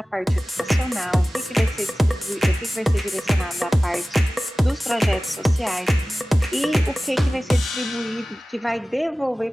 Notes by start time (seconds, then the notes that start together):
0.27 kick, closed hi-hat, ride
0.38 cross-stick, closed hi-hat
0.49 open hi-hat
0.60 cross-stick
0.70 kick, clap, closed hi-hat, ride
0.81 closed hi-hat
0.92 cross-stick, open hi-hat
1.03 closed hi-hat
1.13 kick, cross-stick, closed hi-hat, ride
1.24 closed hi-hat
1.35 cross-stick, open hi-hat
1.46 closed hi-hat
1.57 kick, clap, closed hi-hat, ride
1.67 cross-stick, closed hi-hat
1.78 open hi-hat
1.89 cross-stick, closed hi-hat
2.00 kick, closed hi-hat, ride
2.11 cross-stick, closed hi-hat
2.21 open hi-hat
2.32 closed hi-hat
2.43 kick, cross-stick, clap, closed hi-hat, ride
2.54 closed hi-hat
2.65 open hi-hat
2.75 closed hi-hat
2.86 kick, cross-stick, closed hi-hat, ride
2.97 clap, closed hi-hat
3.08 open hi-hat
3.19 cross-stick, closed hi-hat
3.29 kick, clap, closed hi-hat, ride
3.40 cross-stick, closed hi-hat
3.51 open hi-hat
3.62 cross-stick, closed hi-hat
3.72 kick, closed hi-hat, ride
3.83 closed hi-hat
3.94 cross-stick, open hi-hat
4.05 closed hi-hat
4.16 kick, cross-stick, clap, closed hi-hat, ride
4.26 closed hi-hat
4.37 cross-stick, open hi-hat
4.48 closed hi-hat
4.59 kick, closed hi-hat, ride
4.70 cross-stick, closed hi-hat
4.80 open hi-hat
4.91 cross-stick, closed hi-hat
5.02 kick, clap, closed hi-hat, ride
5.13 cross-stick, closed hi-hat
5.24 open hi-hat
5.34 closed hi-hat
5.45 kick, cross-stick, closed hi-hat, ride
5.56 closed hi-hat
5.67 cross-stick, open hi-hat
5.78 closed hi-hat
5.88 kick, cross-stick, clap, closed hi-hat, ride
5.99 closed hi-hat
6.10 open hi-hat
6.21 cross-stick, closed hi-hat
6.31 kick, closed hi-hat, ride
6.42 cross-stick, clap, closed hi-hat
6.53 open hi-hat
6.64 cross-stick, closed hi-hat
6.75 kick, clap, closed hi-hat, ride
6.85 closed hi-hat
6.96 cross-stick, open hi-hat
7.07 closed hi-hat
7.18 kick, snare
7.50 kick, crash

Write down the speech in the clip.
a parte educacional, o que, que vai ser distribuído, o que, que vai ser direcionado à parte dos projetos sociais e o que, que vai ser distribuído, que vai devolver